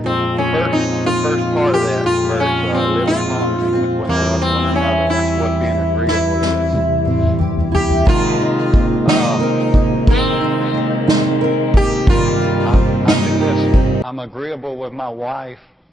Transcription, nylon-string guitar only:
\new Staff \with { instrumentName = "Nylon-string guitar" } { \time 6/8 \key aes \major \tempo 4. = 60 f,8 aes8 c'8 aes8 f'4 | f,8 aes8 c'8 aes8 f'8 c'8 | e8 c'8 e'8 c'8 g'8 e'8 | e8 c'8 e'8 c'8 g'8 e'8 |
<aes bes'>8 ees'8 c'8 ees'8 bes'8 ees'8 | <aes bes'>8 ees'8 c'8 ees'8 bes'8 ees'8 | <g bes'>8 ees'8 c'8 ees'8 bes'8 ees'8 | }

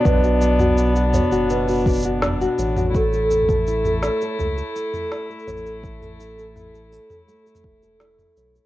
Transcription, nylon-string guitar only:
\new Staff \with { instrumentName = "Nylon-string guitar" } { \time 4/4 \key a \mixolydian \tempo 4 = 83 <b, d' fis' cis''>16 fis'16 d'16 fis'16 d'16 fis'16 cis''16 fis'16 b,16 fis'16 d'16 fis'16 d'16 fis'16 cis''16 fis'16 | a16 a'16 e'16 a'16 e'16 a'16 cis''16 a'16 a16 a'16 e'16 a'16 e'16 a'16 cis''16 a'16 | a16 a'16 e'16 a'16 e'16 a'16 cis''16 a'16 a16 a'16 e'16 a'16 e'16 a'16 cis''8 | }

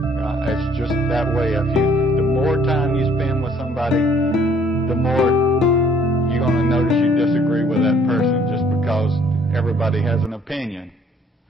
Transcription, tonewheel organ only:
\new Staff \with { instrumentName = "Tonewheel organ" } { \clef bass \time 4/4 \key c \major \tempo 4 = 70 << { e''1~ | e''1 | c2 b2 | } \\ { <c, c d'>1 | <f, c a>1 | <a, e g>2 <g, d f>2 | } >> }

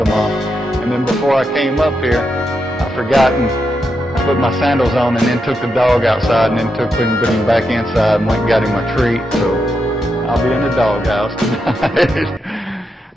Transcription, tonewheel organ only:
\new Staff \with { instrumentName = "Tonewheel organ" } { \time 6/8 \key aes \mixolydian \tempo 4. = 58 <ges c' ees' aes'>2. | <ges des' ees' bes'>4. <aes des' f' ces''>4. | <ges des' aes' bes' f''>2. | <ges c' ees' aes'>4. <f c' ees' a'>4. |
<aes des' f' bes'>4. <aes ces' d' aes'>4. | <ges des' ees' bes'>2. | }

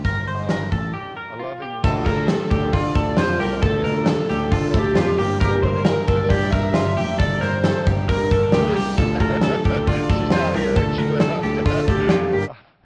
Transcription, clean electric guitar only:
\new Staff \with { instrumentName = "Clean electric guitar" } { \time 4/4 \key d \minor \tempo 4 = 134 bes'8 c''8 bes'8 a'8 g'8 bes'8 f'8 g'8 | a'8 bes'8 a'8 g'8 f'8 a'8 f'8 g'8 | a'8 bes'8 a'8 g'8 f'8 a'8 f'8 g'8 | bes'8 c''8 bes'8 a'8 g'8 bes'8 f'8 g'8 |
a'8 bes'8 a'8 g'8 bes'8 a'8 g'8 g'8 | a'8 bes'8 a'8 g'8 f'8 a'8 f'8 g'8 | a'8 bes'8 a'8 g'8 f'8 a'8 f'8 g'8 | }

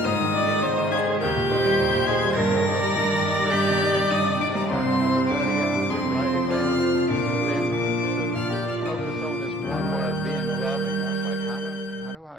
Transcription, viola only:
\new Staff \with { instrumentName = "Viola" } { \time 4/4 \key ees \major \tempo 4 = 100 c''8 d''8 c''4 bes'8 c''4. | bes'8 d''2.~ d''8 | c''2 aes'8 c''8 d''8 c''8 | bes'8 aes'8 bes'8 c''8 d''4 bes'8 r8 |
bes'1 | }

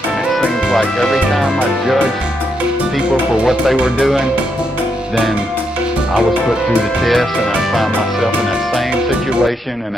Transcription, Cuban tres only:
\new Staff \with { instrumentName = "Cuban tres" } { \time 4/4 \key c \major \tempo 4 = 152 e'8 c''4 g'4 c''8 e'4 | b4 d'8 f'4 b8 d'8 c''8 | e'8 c''4 g'4 c''8 e'4 | b4 d'8 f'4 b8 d'8 c''8 |
e'8 c''4 g'4 c''8 e'4 | b4 d'8 f'4 b8 d'8 c''8 | }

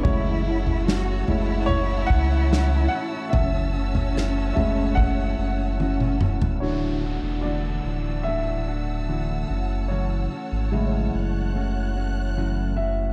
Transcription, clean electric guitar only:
\new Staff \with { instrumentName = "Clean electric guitar" } { \time 4/4 \key fis \minor \tempo 4 = 73 <fis, cis e a cis' fis'>8 <e a cis' fis'>8 <e a cis' fis'>8 <e a cis' fis'>4. <e a cis' fis'>8 <e a cis' fis'>8 | <fis, cis e a cis' fis'>8 <e a cis' fis'>8 <e a cis' fis'>8 <e a cis' fis'>4. <e a cis' fis'>8 <e a cis' fis'>8 | <d e a d' fis'>8 <a d' fis'>8 <d e a d' fis'>4 <e a d' fis'>8 <a d' fis'>8 <d e a d' fis'>8 <e a cis' fis'>8 | <fis, cis e a cis' fis'>8 <e a cis' fis'>8 <fis, cis e a cis' fis'>4 <e a cis' fis'>8 <e a cis' fis'>8 <fis, cis e a cis' fis'>8 <e a cis' fis'>8 | }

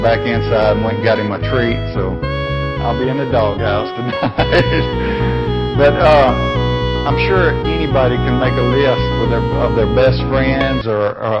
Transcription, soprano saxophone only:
\new Staff \with { instrumentName = "Soprano saxophone" } { \time 4/4 \key gis \minor \tempo 4 = 111 gis'4 ais'8. b'16 b'8 e''4 r8 | cis''4 b'8 ais'8 gis'8 fis'4 cis''8 | b'4 ais'4 gis'8 fis'4 cis''8 | b'4 ais'4 gis'8 fis'4 cis''8 |
b'4 ais'4 gis'8 r4 cis''8 | }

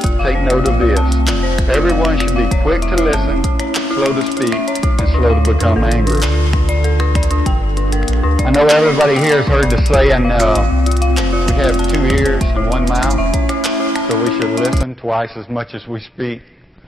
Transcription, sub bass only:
\new Staff \with { instrumentName = "Sub bass" } { \clef bass \time 4/4 \key f \major \tempo 4 = 97 f,,4 a,,16 c,8. f,,2 | e,,4 g,,16 e,,16 r2 r8 | d,4 f,16 a,,8. d,2 | g,,4 bes,,16 d,16 r2 g,,16 r16 |
f,,4 a,,16 c,8. f,,2 | e,,4 g,,16 e,,16 r2 r8 | }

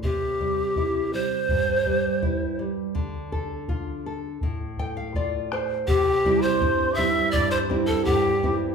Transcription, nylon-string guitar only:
\new Staff \with { instrumentName = "Nylon-string guitar" } { \time 2/4 \key c \mixolydian \tempo 4 = 82 << { r2 | r2 | r2 | r8 g''16 f''16 d''8 c''8 |
r2 | r2 | } \\ { c8 g8 e'8 g8 | g,8 g8 e'8 g8 | d8 a'8 f'8 a'8 | a,8 a'8 f'8 a'8 |
c8 <g c' e'>8 g,8 <g c' e'>8 | g,8 <g c' e'>8 g,8 <g c' e'>8 | } >> }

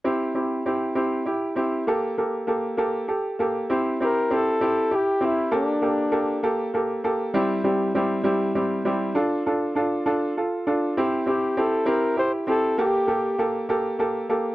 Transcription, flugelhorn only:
\new Staff \with { instrumentName = "Flugelhorn" } { \time 6/8 \key c \mixolydian \tempo 4. = 66 r2. | r2. | r8 bes'8 a'4 g'8 e'8 | d'4. r4. |
r2. | r2. | r8 g'8 a'8 bes'8 c''8 a'8 | g'4 r2 | }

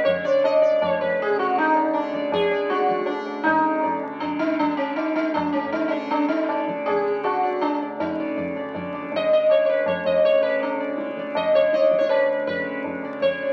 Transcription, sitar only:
\new Staff \with { instrumentName = "Sitar" } { \time 3/4 \tempo 4 = 160 << { r2. | r4. d''8 r8 d''8 | d''8 d''8 d''8 d''8 d''8 d''8 | r4 d''8 r4. |
r2. | r2 d''8 d''8 | r4. d''8 r8 d''8 | r8 d''8 d''8 d''8 d''8 d''8 |
r2. | r4. d''8 r8 d''8 | r4 d''8 d''8 d''8 r8 | r4. d''8 r8 d''8 | } \\ { cis''8 d''8 ees''8 d''8 cis''8 b'8 | gis'8 fis'8 ees'4 d'8 r8 | gis'4 fis'4 d'4 | ees'4. r8 d'8 ees'8 |
d'8 cis'8 ees'8 ees'8 d'8 cis'8 | ees'16. ees'32 d'8 d'8 ees'4 r8 | gis'4 fis'4 d'4 | ees'4. r4. |
ees''8 ees''8 cis''16. cis''32 b'8 cis''8 ees''8 | cis''8 b'8 d'8 r4. | ees''8 cis''8 ees''8. cis''16 b'4 | b'4. r8 cis''4 | } >> }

